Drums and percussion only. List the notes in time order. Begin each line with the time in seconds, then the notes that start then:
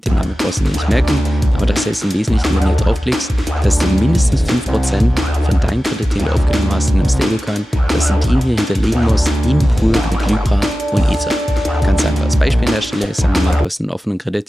0.06 kick, closed hi-hat, ride
0.23 closed hi-hat, ride
0.40 snare, closed hi-hat, ride
0.49 closed hi-hat
0.56 kick, snare, closed hi-hat, ride
0.66 snare, closed hi-hat
0.74 closed hi-hat, ride
0.82 snare
0.90 kick, snare, closed hi-hat, ride
1.08 snare, closed hi-hat, ride
1.17 closed hi-hat
1.25 snare, closed hi-hat, ride
1.42 kick, snare, closed hi-hat, ride
1.59 kick, closed hi-hat, ride
1.76 snare, closed hi-hat, ride
1.85 snare, closed hi-hat
1.93 closed hi-hat, ride
2.02 snare, closed hi-hat
2.11 closed hi-hat, ride
2.28 kick, closed hi-hat, ride
2.44 snare, closed hi-hat, ride
2.53 closed hi-hat
2.62 closed hi-hat, ride
2.79 kick, closed hi-hat, ride
2.96 closed hi-hat, ride
3.13 snare, closed hi-hat, ride
3.21 closed hi-hat
3.29 kick, snare, closed hi-hat, ride
3.38 snare, closed hi-hat
3.47 closed hi-hat, ride
3.55 snare
3.64 kick, snare, closed hi-hat, ride
3.80 snare, closed hi-hat, ride
3.89 closed hi-hat
3.97 closed hi-hat, ride
4.15 kick, closed hi-hat, open hi-hat
4.32 kick, closed hi-hat, ride
4.49 snare, closed hi-hat, ride
4.58 snare, closed hi-hat
4.66 closed hi-hat, ride
4.75 closed hi-hat
4.83 snare, closed hi-hat, ride
4.87 snare, ride
4.91 snare, ride
5.00 kick, closed hi-hat, ride
5.17 snare, closed hi-hat, ride
5.26 closed hi-hat
5.34 closed hi-hat, ride
5.51 kick, closed hi-hat, ride
5.68 closed hi-hat, ride
5.85 snare, closed hi-hat, ride
5.94 closed hi-hat
6.03 kick, snare, closed hi-hat, ride
6.11 snare, closed hi-hat
6.20 closed hi-hat, ride
6.28 snare
6.37 kick, snare, closed hi-hat, ride
6.54 snare, closed hi-hat, ride
6.62 closed hi-hat
6.70 snare, closed hi-hat, ride
6.88 kick, snare, closed hi-hat, ride
7.05 kick, closed hi-hat, ride
7.22 snare, closed hi-hat, ride
7.30 snare, closed hi-hat
7.39 closed hi-hat, ride
7.47 snare, closed hi-hat
7.56 closed hi-hat, ride
7.73 kick, closed hi-hat, ride
7.90 snare, closed hi-hat, ride
7.99 closed hi-hat
8.07 closed hi-hat, ride
8.24 kick, closed hi-hat, ride
8.41 closed hi-hat, ride
8.58 snare, closed hi-hat, ride
8.67 closed hi-hat
8.75 kick, closed hi-hat, ride
8.84 snare, closed hi-hat
8.92 closed hi-hat, ride
9.01 snare
9.08 kick, snare, closed hi-hat, ride
9.26 snare, closed hi-hat, ride
9.35 closed hi-hat
9.43 closed hi-hat, ride
9.60 kick, closed hi-hat, open hi-hat
9.77 kick, snare, closed hi-hat, ride
9.95 snare, closed hi-hat
10.02 snare, closed hi-hat, ride
10.12 closed hi-hat
10.20 snare, closed hi-hat, ride
10.29 closed hi-hat, ride
10.46 kick, closed hi-hat, ride
10.63 snare, closed hi-hat
10.71 closed hi-hat
10.80 closed hi-hat, ride
10.88 closed hi-hat
10.97 kick, closed hi-hat, crash, ride
11.14 cross-stick, closed hi-hat, ride
11.30 snare, closed hi-hat, ride
11.39 closed hi-hat
11.48 kick, snare, closed hi-hat, ride
11.57 cross-stick, snare, closed hi-hat
11.65 closed hi-hat, ride
11.73 snare
11.82 kick, snare, closed hi-hat, ride
11.99 snare, closed hi-hat, ride
12.08 closed hi-hat
12.16 snare, closed hi-hat, ride
12.33 kick, snare, closed hi-hat, ride
12.50 kick, cross-stick, closed hi-hat, ride
12.67 snare, closed hi-hat, ride
12.76 snare, closed hi-hat
12.84 closed hi-hat, ride
12.93 cross-stick, snare, closed hi-hat
13.01 closed hi-hat, ride
13.18 kick, closed hi-hat, ride
13.36 snare, closed hi-hat, ride
13.44 closed hi-hat
13.53 cross-stick, closed hi-hat, ride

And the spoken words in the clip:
Den Namen brauchst du nicht merken. Aber das heißt im Wesentlichen, wenn du hier draufklickst, dass du mindestens 5% von deinem Kredit, den du aufgenommen hast in einem Stablecoin, dass du den hier hinterlegen musst im Pool mit Libra und Ether. Ganz einfach als Beispiel an der Stelle, sagen wir mal, du hast einen offenen Kredit